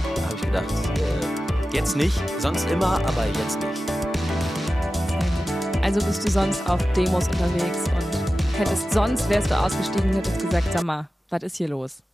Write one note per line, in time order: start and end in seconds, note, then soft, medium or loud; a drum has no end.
0.00 0.40 G3 medium
0.00 0.40 D4 medium
0.00 4.69 D4 medium
0.00 0.40 E4 medium
0.00 0.23 E4 medium
0.00 0.40 A4 medium
0.00 0.40 F#5 medium
0.00 4.69 C#6 medium
0.04 0.23 G4 medium
0.04 0.24 C#5 medium
0.04 closed hi-hat soft
0.16 0.25 E2 medium
0.16 open hi-hat medium
0.16 high conga medium
0.16 low conga medium
0.31 closed hi-hat soft
0.42 0.60 A1 medium
0.42 1.19 A3 medium
0.42 1.19 D4 medium
0.42 1.20 E4 medium
0.42 0.63 G4 loud
0.42 1.20 G4 medium
0.42 0.63 A4 medium
0.42 1.20 B4 medium
0.42 0.64 D5 loud
0.42 kick loud
0.42 closed hi-hat soft
0.57 closed hi-hat soft
0.69 0.79 A1 medium
0.69 open hi-hat medium
0.84 1.15 A1 medium
0.84 1.17 G4 medium
0.84 1.17 A4 medium
0.84 1.17 D5 medium
0.84 closed hi-hat medium
0.84 low conga medium
0.96 kick loud
0.96 snare loud
0.96 closed hi-hat medium
1.10 closed hi-hat soft
1.10 high conga medium
1.21 2.52 A3 medium
1.21 2.52 D4 medium
1.21 2.52 E4 medium
1.21 2.53 G4 medium
1.21 2.53 A4 medium
1.21 open hi-hat loud
1.21 high conga medium
1.37 closed hi-hat soft
1.48 1.58 A1 medium
1.48 1.64 G4 medium
1.48 1.64 A4 medium
1.48 1.64 D5 medium
1.48 kick loud
1.48 closed hi-hat medium
1.63 closed hi-hat soft
1.75 1.85 A1 medium
1.75 muted clean electric guitar stroke soft
1.75 open hi-hat medium
1.90 closed hi-hat soft
2.01 kick loud
2.01 snare loud
2.01 closed hi-hat soft
2.16 2.28 F#2 medium
2.16 2.36 G4 medium
2.16 2.36 A4 medium
2.16 2.36 D5 medium
2.16 closed hi-hat soft
2.28 muted picked electric bass stroke soft
2.28 open hi-hat medium
2.43 2.74 E2 medium
2.43 closed hi-hat medium
2.43 low conga medium
2.54 3.32 A3 medium
2.54 3.32 D4 medium
2.54 3.32 E4 medium
2.54 2.75 G4 loud
2.54 3.32 G4 medium
2.54 2.76 A4 medium
2.54 3.32 B4 medium
2.54 2.76 D5 loud
2.54 closed hi-hat medium
2.69 closed hi-hat soft
2.81 2.91 A1 medium
2.81 open hi-hat loud
2.96 3.27 A1 medium
2.96 3.29 G4 medium
2.96 3.29 A4 medium
2.96 3.29 D5 medium
2.96 closed hi-hat medium
2.96 low conga medium
3.08 snare loud
3.08 closed hi-hat medium
3.22 closed hi-hat soft
3.22 high conga medium
3.35 3.86 A3 medium
3.35 3.86 D4 medium
3.35 3.86 E4 medium
3.35 3.86 G4 medium
3.35 3.86 A4 medium
3.35 snare medium
3.35 open hi-hat loud
3.35 high conga medium
3.49 closed hi-hat medium
3.61 3.76 G4 medium
3.61 3.76 A4 medium
3.61 3.76 D5 medium
3.61 closed hi-hat medium
3.76 open hi-hat medium
3.88 4.25 A3 medium
3.88 4.26 D4 medium
3.88 4.26 E4 medium
3.88 4.26 G4 medium
3.88 4.26 D5 medium
3.88 muted clean electric guitar stroke soft
3.88 open hi-hat medium
3.88 high conga medium
4.02 muted picked electric bass stroke soft
4.02 closed hi-hat soft
4.14 4.47 E2 medium
4.14 snare loud
4.14 closed hi-hat medium
4.29 4.65 A3 medium
4.29 4.65 D4 medium
4.29 4.65 E4 medium
4.29 4.48 G4 medium
4.29 4.65 G4 medium
4.29 4.48 A4 medium
4.29 4.65 B4 medium
4.29 4.49 E5 medium
4.29 snare soft
4.29 closed hi-hat soft
4.41 snare medium
4.41 open hi-hat medium
4.41 high conga soft
4.41 low conga medium
4.56 snare medium
4.56 closed hi-hat medium
4.67 4.85 E2 medium
4.67 5.44 G3 medium
4.67 5.44 D4 medium
4.67 4.88 E4 loud
4.67 5.45 E4 medium
4.67 10.82 E4 medium
4.67 4.88 G4 medium
4.67 5.45 B4 medium
4.67 4.88 D5 loud
4.67 10.82 E5 medium
4.67 5.45 F#5 medium
4.67 kick loud
4.67 closed hi-hat medium
4.67 shaker soft
4.82 closed hi-hat soft
4.82 shaker soft
4.94 5.03 E2 medium
4.94 open hi-hat loud
4.94 shaker medium
5.08 5.40 E2 medium
5.08 5.41 E4 medium
5.08 5.41 G4 medium
5.08 5.41 D5 medium
5.08 closed hi-hat medium
5.08 low conga medium
5.08 shaker soft
5.21 kick loud
5.21 snare loud
5.21 closed hi-hat medium
5.21 shaker soft
5.35 closed hi-hat soft
5.35 high conga medium
5.35 shaker soft
5.46 6.77 G3 medium
5.46 6.77 D4 medium
5.46 6.77 E4 medium
5.46 6.78 A4 medium
5.46 6.78 F#5 medium
5.46 open hi-hat loud
5.46 high conga medium
5.46 shaker medium
5.62 closed hi-hat soft
5.62 shaker soft
5.73 5.83 E2 medium
5.73 5.88 E4 medium
5.73 5.89 G4 medium
5.73 5.89 D5 medium
5.73 kick loud
5.73 closed hi-hat medium
5.73 shaker soft
5.88 closed hi-hat soft
5.88 shaker soft
6.00 6.10 E2 medium
6.00 muted clean electric guitar stroke soft
6.00 open hi-hat loud
6.00 shaker medium
6.15 closed hi-hat medium
6.15 shaker soft
6.27 kick loud
6.27 snare loud
6.27 closed hi-hat medium
6.27 shaker soft
6.41 6.53 C#3 medium
6.41 6.61 E4 medium
6.41 6.61 G4 medium
6.41 6.61 D5 medium
6.41 closed hi-hat soft
6.41 shaker soft
6.53 muted picked electric bass stroke soft
6.53 open hi-hat loud
6.53 shaker medium
6.67 6.99 B1 medium
6.67 closed hi-hat medium
6.67 low conga medium
6.67 shaker soft
6.79 7.56 G3 medium
6.79 7.57 D4 medium
6.79 7.00 E4 medium
6.79 7.57 E4 medium
6.79 7.00 G4 loud
6.79 7.01 B4 loud
6.79 7.57 B4 medium
6.79 7.57 F#5 medium
6.79 kick loud
6.79 closed hi-hat soft
6.79 shaker soft
6.95 closed hi-hat soft
6.95 shaker soft
7.06 7.16 E2 medium
7.06 open hi-hat loud
7.06 shaker medium
7.20 7.52 E2 medium
7.20 7.53 E4 medium
7.20 7.53 G4 medium
7.20 7.54 A4 loud
7.20 kick medium
7.20 closed hi-hat medium
7.20 low conga medium
7.20 shaker soft
7.33 kick loud
7.33 snare loud
7.33 closed hi-hat soft
7.33 shaker soft
7.48 closed hi-hat soft
7.48 high conga medium
7.48 shaker soft
7.58 8.89 G3 medium
7.58 8.89 D4 medium
7.58 8.89 E4 medium
7.58 8.90 A4 medium
7.58 8.90 F#5 medium
7.58 open hi-hat loud
7.58 shaker medium
7.74 closed hi-hat medium
7.74 shaker soft
7.85 7.95 E2 medium
7.85 8.00 E4 medium
7.85 8.01 G4 medium
7.85 8.01 D5 loud
7.85 kick loud
7.85 closed hi-hat medium
7.85 shaker soft
8.01 muted picked electric bass stroke soft
8.01 open hi-hat medium
8.01 shaker soft
8.12 8.22 G2 medium
8.12 muted clean electric guitar stroke soft
8.12 open hi-hat loud
8.12 high conga medium
8.12 shaker medium
8.27 8.35 E2 medium
8.27 kick medium
8.27 closed hi-hat soft
8.27 shaker soft
8.39 8.48 D2 medium
8.39 kick loud
8.39 snare loud
8.39 closed hi-hat medium
8.39 shaker soft
8.53 8.73 E4 medium
8.53 8.73 G4 medium
8.53 8.73 D5 medium
8.53 closed hi-hat soft
8.53 shaker soft
8.66 8.75 E2 loud
8.66 open hi-hat loud
8.66 high conga medium
8.66 low conga medium
8.66 shaker medium
8.80 closed hi-hat medium
8.80 shaker soft
8.91 9.10 A1 medium
8.91 9.68 A3 medium
8.91 9.69 D4 medium
8.91 9.69 E4 medium
8.91 9.13 G4 loud
8.91 9.69 G4 medium
8.91 9.13 A4 medium
8.91 9.69 B4 medium
8.91 9.13 D5 loud
8.91 kick loud
8.91 closed hi-hat soft
8.91 shaker soft
9.07 closed hi-hat soft
9.07 shaker soft
9.19 9.28 A1 medium
9.19 open hi-hat loud
9.19 shaker medium
9.33 9.64 A1 medium
9.33 9.66 G4 medium
9.33 9.66 A4 medium
9.33 9.66 D5 loud
9.33 closed hi-hat medium
9.33 low conga medium
9.33 shaker soft
9.45 kick loud
9.45 snare loud
9.45 closed hi-hat soft
9.45 shaker soft
9.60 closed hi-hat soft
9.60 high conga medium
9.60 shaker soft
9.71 10.82 A3 medium
9.71 10.82 D4 medium
9.71 10.82 E4 medium
9.71 10.82 G4 medium
9.71 10.82 A4 medium
9.71 open hi-hat loud
9.71 high conga medium
9.71 shaker medium
9.86 closed hi-hat soft
9.86 shaker soft
9.97 10.07 A1 medium
9.97 10.13 G4 medium
9.97 10.13 A4 medium
9.97 10.13 D5 medium
9.97 kick loud
9.97 closed hi-hat medium
9.97 shaker soft
10.13 closed hi-hat soft
10.13 shaker soft
10.24 10.34 A1 medium
10.24 muted clean electric guitar stroke soft
10.24 open hi-hat loud
10.24 shaker medium
10.40 closed hi-hat soft
10.40 shaker soft
10.51 kick loud
10.51 snare loud
10.51 closed hi-hat medium
10.51 shaker soft
10.66 10.77 F#2 medium
10.66 10.82 G4 medium
10.66 10.82 A4 medium
10.66 10.82 D5 loud
10.66 closed hi-hat soft
10.66 shaker soft
10.77 muted picked electric bass stroke soft
10.77 open hi-hat loud
10.77 shaker medium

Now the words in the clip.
habe ich gedacht, äh, jetzt nicht, sonst immer, aber jetzt nicht. Sehr gut. Also bist du sonst auf Demos unterwegs und hättest oh. sonst wärst du ausgestiegen und hättest gesagt, sag mal, was ist hier los?